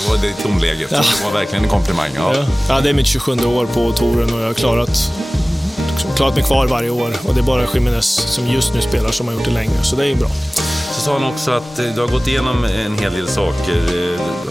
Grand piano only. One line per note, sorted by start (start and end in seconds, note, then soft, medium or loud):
0.00 0.10 G#3 medium
0.07 0.62 G3 medium
0.07 0.63 D#4 medium
0.07 0.63 A#4 medium
0.97 1.25 G3 medium
0.97 1.25 D#4 medium
0.97 1.26 A#4 medium
1.27 1.40 D#3 medium
1.27 1.41 D4 medium
1.27 1.42 C5 loud
1.42 2.06 D#3 medium
1.42 2.07 D4 medium
1.42 2.08 C5 medium
2.47 3.02 G3 medium
2.47 3.03 D4 medium
2.47 3.03 A#4 medium
3.37 3.65 G3 medium
3.37 3.65 D4 medium
3.37 3.66 A#4 medium
3.67 3.80 G#3 medium
3.67 3.81 D4 medium
3.67 3.82 A#4 loud
3.82 4.46 G#3 medium
3.82 4.47 D4 medium
3.82 4.48 A#4 medium
4.87 5.42 G3 medium
4.87 5.43 D#4 medium
4.87 5.43 A#4 medium
5.77 6.05 G3 medium
5.77 6.05 D#4 medium
5.77 6.06 A#4 medium
6.07 6.20 D#3 medium
6.07 6.21 D4 medium
6.07 6.22 C5 loud
6.23 6.86 D#3 medium
6.23 6.87 D4 medium
6.23 6.88 C5 medium
7.27 7.82 G3 medium
7.27 7.83 D4 medium
7.27 7.83 A#4 medium
8.17 8.45 G3 medium
8.17 8.45 D4 medium
8.17 8.46 A#4 medium
8.47 8.60 G#3 medium
8.47 8.61 D4 medium
8.47 8.62 A#4 loud
8.63 9.26 G#3 medium
8.63 9.27 D4 medium
8.63 9.28 A#4 medium
9.67 10.22 G3 medium
9.67 10.23 D#4 medium
9.67 10.23 A#4 medium
10.57 10.85 G3 medium
10.57 10.85 D#4 medium
10.57 10.86 A#4 medium
10.87 11.00 D#3 medium
10.87 11.01 D4 medium
10.87 11.02 C5 loud
11.03 11.66 D#3 medium
11.03 11.67 D4 medium
11.03 11.68 C5 medium
12.07 12.80 A#3 medium
12.07 12.81 D4 medium
12.07 12.82 C5 medium
13.27 13.52 G3 medium
13.27 13.52 D#4 medium
13.27 13.53 C5 medium
13.57 13.94 G3 medium
13.57 13.95 D#4 medium
13.57 13.95 C5 medium
14.17 14.36 G3 medium
14.17 14.37 D#4 medium
14.17 14.38 C5 loud